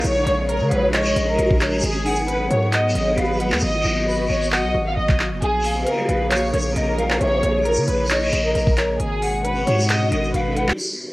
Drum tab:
HH |x-x-x-x-x-x-x-x-|x-o-x-x-x-x-x-x-|----------------|x-o-x-x-x-x-x-x-|
CP |--------x-----x-|--------x------x|--------x----xx-|--------x------x|
BD |-------------o--|----------------|-------------o--|----------------|

HH |x-x-x-x-x-x-x-x-|x-o-x-x-x-x-x-x-|
CP |--------x-----x-|--------x------x|
BD |-------------o--|----------------|